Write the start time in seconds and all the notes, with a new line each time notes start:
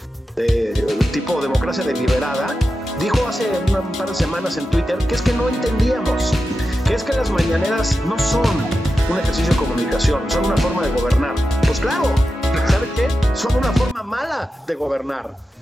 0.48 G#3 B3 E4, kick, closed hi-hat
0.75 kick, closed hi-hat
0.88 snare, closed hi-hat
1.01 kick, snare, closed hi-hat
1.28 closed hi-hat
1.41 closed hi-hat
1.55 kick, closed hi-hat
1.81 closed hi-hat
1.95 closed hi-hat
2.08 kick, snare, closed hi-hat
2.21 closed hi-hat
2.34 closed hi-hat
2.48 closed hi-hat
2.61 C#4, kick, closed hi-hat
2.87 closed hi-hat
3.00 closed hi-hat
3.14 kick, snare, closed hi-hat
3.41 closed hi-hat
3.54 closed hi-hat
3.67 kick, closed hi-hat
3.94 closed hi-hat
4.07 closed hi-hat
4.20 kick, snare, closed hi-hat
4.34 closed hi-hat
4.46 closed hi-hat
4.60 closed hi-hat
4.73 B1 F#3 B3 D#4 F#4 B4 D#5, kick, closed hi-hat
5.00 B1, kick, closed hi-hat
5.13 A1, snare, closed hi-hat
5.26 B1, kick, snare, closed hi-hat
5.40 B1
5.53 closed hi-hat
5.66 B1, closed hi-hat
5.80 B1, kick, closed hi-hat
6.06 B1 D#4 F#4 B4 D#5, closed hi-hat
6.19 B1, closed hi-hat
6.33 B1, kick, snare, closed hi-hat
6.46 closed hi-hat
6.59 B1, closed hi-hat
6.72 B1, closed hi-hat
6.85 A1 A3 C#4 E4 A4 C#5 E5, kick, closed hi-hat
7.00 closed hi-hat
7.12 A1, closed hi-hat
7.25 A1, closed hi-hat
7.38 A1, kick, snare, closed hi-hat
7.52 E2
7.65 closed hi-hat
7.78 A1, closed hi-hat
7.91 A1, kick, closed hi-hat
8.18 A1 E4 A4 C#5 E5, closed hi-hat, high tom
8.32 A1, closed hi-hat, high tom
8.44 A1, kick, snare, closed hi-hat, mid tom
8.59 closed hi-hat, mid tom
8.71 A2, closed hi-hat, mid tom
8.85 A1, closed hi-hat, mid tom
8.98 E1 G#3 B3 E4 G#4 B4 E5, kick, closed hi-hat, crash
9.24 E1, kick, closed hi-hat
9.38 B1, snare, closed hi-hat
9.51 E1, kick, snare, closed hi-hat
9.64 E1, closed hi-hat
9.78 closed hi-hat
9.91 E1, closed hi-hat
10.04 E1, kick, closed hi-hat
10.31 E1 E4 G#4 B4 E5, closed hi-hat
10.44 E1, closed hi-hat
10.57 E1, kick, snare, closed hi-hat
10.83 E1, closed hi-hat
10.97 E1, closed hi-hat
11.10 C#2 G#3 C#4 E4 G#4 C#5 E5, kick, closed hi-hat
11.37 C#2, closed hi-hat
11.50 C#2, closed hi-hat
11.63 C#2, kick, snare, closed hi-hat
11.77 G#1, closed hi-hat
11.91 closed hi-hat
12.03 C#2, closed hi-hat
12.17 C#2, kick, closed hi-hat
12.43 C#2 E4 G#4 C#5 E5, closed hi-hat
12.56 C#2, closed hi-hat
12.69 C#2, kick, snare, closed hi-hat
12.96 C#2, closed hi-hat
13.10 C#2, closed hi-hat
13.23 B1 F#3 B3 D#4 F#4 B4 D#5, kick, closed hi-hat
13.49 B1, kick, closed hi-hat
13.63 A1, snare, closed hi-hat
13.76 B1, kick, snare, closed hi-hat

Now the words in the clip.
de tipo democracia deliberada, dijo hace un par de semanas en Twitter que es que no entendíamos, que es que las mañaneras no son un ejercicio de comunicación, son una forma de gobernar. Pues claro, ¿sabes qué? Son una forma mala de gobernar.